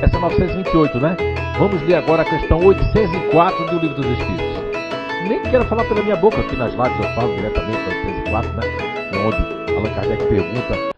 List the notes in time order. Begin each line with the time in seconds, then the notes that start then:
Already playing: E1 E5
0.12 D3 G#3 B3 E4 B4
0.29 A1 D3 G#3 B3 E4 G#4, high bongo, low bongo, claves
0.48 E5
0.65 E3 A3 C#4 E4 C#5, high bongo, claves
0.84 E5
1.01 high bongo
1.18 E1 A3 C#4 E4 G#4, high bongo
1.36 E4, muted steel-string acoustic guitar stroke, high bongo, claves
1.54 D3 G#3 B3 E4 G#4, high bongo
1.72 A1 D3 G#3 B3 E4, high bongo, low bongo
1.90 E4, high bongo, claves
2.07 E3 A3 C#4 E4, high bongo
2.26 A4
2.43 high bongo, claves
2.59 E1 A3 C#4 E4 E5
2.77 muted steel-string acoustic guitar stroke, high bongo
2.95 D3 G#3 B3 E4 B4
3.13 A1 D3 G#3 B3 E4 G#4, high bongo, low bongo, claves
3.31 E5
3.48 E3 A3 C#4 E4 C#5, high bongo, claves
3.67 E5
3.85 high bongo
4.01 E1 A3 C#4 E4 G#4, high bongo
4.19 E4, muted steel-string acoustic guitar stroke, high bongo, claves
4.36 D3 G#3 B3 E4 G#4, high bongo
4.54 A1 D3 G#3 B3 E4, high bongo, low bongo
4.73 E4, high bongo, claves
4.90 E3 A3 C#4 E4, high bongo
5.09 A4
5.25 high bongo, claves
5.43 E1 A3 C#4 E4 E5
5.61 muted steel-string acoustic guitar stroke, high bongo
5.79 D3 G#3 B3 E4 B4
5.95 A1 D3 G#3 B3 E4 G#4, high bongo, low bongo, claves
6.14 E5
6.30 E3 A3 C#4 E4 C#5, high bongo, claves
6.49 E5
6.67 high bongo
6.84 E1 A3 C#4 E4 G#4, high bongo
7.01 E4, muted steel-string acoustic guitar stroke, high bongo, claves
7.20 D3 G#3 B3 E4 G#4, high bongo
7.36 A1 D3 G#3 B3 E4, high bongo, low bongo
7.55 E4, high bongo, claves
7.72 E3 A3 C#4 E4, high bongo
7.90 A4
8.08 high bongo, claves
8.25 E1 A3 C#4 E4 E5
8.43 muted steel-string acoustic guitar stroke, high bongo
8.61 D3 G#3 B3 E4 B4
8.79 A1 D3 G#3 B3 E4 G#4, high bongo, low bongo, claves
8.96 E5
9.13 E3 A3 C#4 E4 C#5, high bongo, claves
9.32 E5
9.51 high bongo
9.67 E1 A3 C#4 E4 G#4, high bongo
9.85 E4, muted steel-string acoustic guitar stroke, high bongo, claves
10.03 D3 G#3 B3 E4 G#4
10.20 A1 D3 G#3 B3 E4, low bongo
10.37 E4, low bongo, claves
10.55 E3 A3 C#4 E4, high bongo
10.73 C#5, high bongo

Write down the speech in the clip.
Essa é 928, né? Vamos ler agora a questão 804 do Livro dos Espíritos. Nem quero falar pela minha boca, aqui nas lives eu falo diretamente da 804, né? Que é onde Allan Kardec pergunta